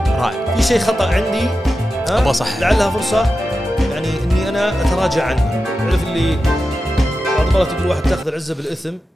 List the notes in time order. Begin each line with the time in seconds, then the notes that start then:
Already playing: G4 G5
0.05 F2 E3 G3 A3 E4 G4 A4 C5 E5 G5, kick, closed hi-hat, shaker
0.19 muted clean electric guitar stroke, closed hi-hat, shaker
0.32 G4 A4 E5, closed hi-hat
0.46 F2 G4 A4 E5, closed hi-hat, shaker
0.58 F5, muted clean electric guitar stroke, kick, snare, shaker
0.72 G2, muted clean electric guitar stroke, closed hi-hat, shaker
0.85 G3 A3 E4 G4 A4 E5, closed hi-hat
0.99 F2 E5, muted clean electric guitar stroke, snare, closed hi-hat, shaker
1.11 D5, muted clean electric guitar stroke, kick, closed hi-hat, shaker
1.25 G4 A4 E5, closed hi-hat, shaker
1.38 F2 G4 A4 C5 E5, closed hi-hat, shaker
1.52 muted clean electric guitar stroke, closed hi-hat, shaker
1.65 muted clean electric guitar stroke, kick, snare, shaker
1.79 A2 G4 A4 F5, closed hi-hat, shaker
1.91 F1 G4 A4 E5, closed hi-hat, shaker
2.05 F#1, muted clean electric guitar stroke, closed hi-hat, shaker
2.17 G1 A#2 G3 A3 A#3 C4 D4 F4 A#4 C5 G5, kick, closed hi-hat, shaker
2.32 muted clean electric guitar stroke, closed hi-hat, shaker
2.44 F4 A#4 C5, closed hi-hat
2.58 F1 F4 A#4 C5, closed hi-hat, shaker
2.71 A5, muted clean electric guitar stroke, kick, snare, shaker
2.84 F1, muted clean electric guitar stroke, closed hi-hat, shaker
2.97 A3 A#3 C4 F4 A#4 C5 G5, closed hi-hat
3.11 G1 F5, muted clean electric guitar stroke, snare, closed hi-hat, shaker
3.25 muted clean electric guitar stroke, kick, closed hi-hat, shaker
3.37 F4 A#4 C5 D5, closed hi-hat, shaker
3.50 G1 F4 A#4 C5, closed hi-hat, shaker
3.64 A#4, muted clean electric guitar stroke, closed hi-hat, shaker
3.77 G2, muted clean electric guitar stroke, kick, snare, shaker
3.91 F4 A#4 D5, closed hi-hat, shaker
4.04 A1 F4 A#4 C5, closed hi-hat, shaker
4.18 B1, muted clean electric guitar stroke, closed hi-hat, shaker
4.30 C2 C3 A#3 C4 D4 E4 A#4 C5 E5, kick, closed hi-hat, shaker
4.45 muted clean electric guitar stroke, closed hi-hat, shaker
4.57 E4 A#4 C5, closed hi-hat
4.72 C2 E4 A#4 C5, closed hi-hat, shaker
4.84 A#3 E4 G4 A#4 A#5, muted clean electric guitar stroke, kick, snare, shaker
4.98 D2 A5, muted clean electric guitar stroke, closed hi-hat, shaker
5.11 E4 A#4 C5, open hi-hat
5.19 G5
5.25 C2 A#3 E4 G4 A#4, muted clean electric guitar stroke, closed hi-hat, shaker
5.36 A1 G3 A#3 C#4 F4 G4 A4 C#5 F5, muted clean electric guitar stroke, kick, closed hi-hat, shaker
5.51 A2 F4 G4 C#5, closed hi-hat, shaker
5.64 C#4 F4 G4 A#4 C#5, closed hi-hat, shaker
5.72 A4
5.78 A2 C#4 G4 A#4 C#5, muted clean electric guitar stroke, closed hi-hat, shaker
5.91 E2, muted clean electric guitar stroke, kick, snare, shaker
6.05 F4 G4 E5, shaker
6.18 C2 F4 G4 C#5, mid tom, shaker
6.31 C#2, muted clean electric guitar stroke, floor tom, shaker
6.43 D2 D3 F3 G3 C4 D4 E4 F4 G4 A4 C5 E5 F5 C6, kick, crash, shaker
6.58 muted clean electric guitar stroke, closed hi-hat, shaker
6.71 G4 C5 F5, closed hi-hat, shaker
6.85 D2 G4 C5 F5, closed hi-hat, shaker
6.98 D3, muted clean electric guitar stroke, kick, snare, shaker
7.11 muted clean electric guitar stroke, closed hi-hat, shaker
7.25 C4 G4 A4 C5 F5, closed hi-hat
7.38 D2, muted clean electric guitar stroke, kick, closed hi-hat, shaker
7.51 muted clean electric guitar stroke, kick, closed hi-hat, shaker
7.64 G4 C5 F5, closed hi-hat, shaker
7.77 F2 G4 C5 F5, closed hi-hat, shaker
7.92 muted clean electric guitar stroke, closed hi-hat, shaker
8.04 D3, muted clean electric guitar stroke, kick, snare, shaker
8.18 C5 G5, closed hi-hat, shaker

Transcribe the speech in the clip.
رائع. في شيء خطأ عندي ها؟ أبغى صح لعلها فرصة. يعني إني أنا أتراجع عنه. تعرف اللي بعض المرات يقول واحد تأخذ العزة بالإثم